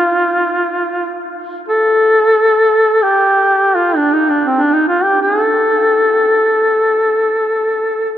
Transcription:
Already playing: F4
1.69 A4
3.03 G4
3.75 F4
3.96 D4
4.14 D#4
4.30 D4
4.43 C4 D4
4.58 D4
4.73 D#4
4.88 F4
5.04 G4
5.22 G#4
5.41 A4

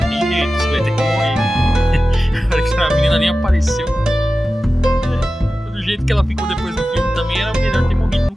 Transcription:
0.01 D2 D5 F5
0.21 F4
0.41 D5
0.60 A4
0.78 A1 C5
0.98 C4 E5
1.18 E5
1.36 A1 D4 G#5
1.46 F1
1.55 E1
1.75 B4
2.13 A4
2.32 A1
2.42 A1
2.52 B4
2.71 C5
2.90 C2 D5
3.10 D2
3.48 D2
3.67 A#1 B4
3.87 A1 C5
3.96 A1
4.06 D5
4.44 A2
4.64 E1
4.84 C5
5.02 E1 D5
5.21 E2 E5
5.40 A1
5.50 A1
5.98 C2
6.18 D2
6.38 G#4
6.56 D2 A4
6.76 D3 B4
6.95 A1 C5
7.05 A1
7.16 E4
7.35 A4
7.54 F1 C5
7.73 E1 B4
8.12 E1 D5

